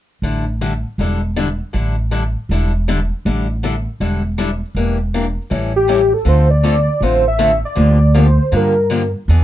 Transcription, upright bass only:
0.22 0.83 A1 medium
0.98 1.59 E1 medium
1.74 2.34 A1 medium
2.49 3.09 E1 medium
3.25 3.85 A1 medium
4.00 4.61 E1 medium
4.75 5.35 E1 medium
5.51 6.11 A1 medium
6.25 6.86 D2 medium
7.01 7.61 A1 medium
7.77 8.37 D2 medium
8.52 9.13 G2 medium
9.28 9.44 E2 medium

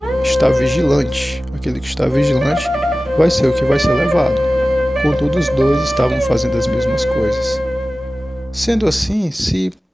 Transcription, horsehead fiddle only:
0.00 1.30 C5 medium
2.12 2.43 C5 medium
2.41 2.52 D5 medium
2.51 2.59 F5 medium
2.57 2.67 D5 medium
2.65 2.76 F5 medium
2.74 2.84 D5 medium
2.83 2.93 F5 medium
2.92 3.07 D5 medium
3.08 3.73 C5 medium
3.71 4.12 D5 medium
4.11 4.97 C5 medium
4.96 5.14 D5 medium
5.12 5.23 C5 medium
5.26 5.38 C5 medium
5.36 5.49 D5 medium
5.48 5.62 C5 medium
5.61 6.13 D5 medium
6.12 8.40 C5 medium

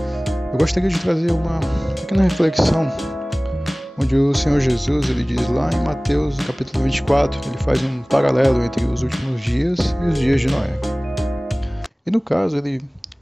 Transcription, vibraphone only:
0.13 0.58 D#5 medium
0.60 1.10 F5 medium
1.82 1.95 C5 medium
1.97 2.27 C#5 medium
2.30 2.80 D#5 medium
2.84 3.30 E5 medium
3.32 3.82 C#5 medium
10.01 10.14 G#4 medium
10.16 10.46 A#4 medium
10.50 10.99 C5 medium
11.04 11.49 D#5 medium
11.50 11.86 F5 medium

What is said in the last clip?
Eu gostaria de trazer uma pequena reflexão onde o Senhor Jesus, ele diz lá em Mateus, no capítulo 24, ele faz um paralelo entre os últimos dias e os dias de Noé. E no caso, ele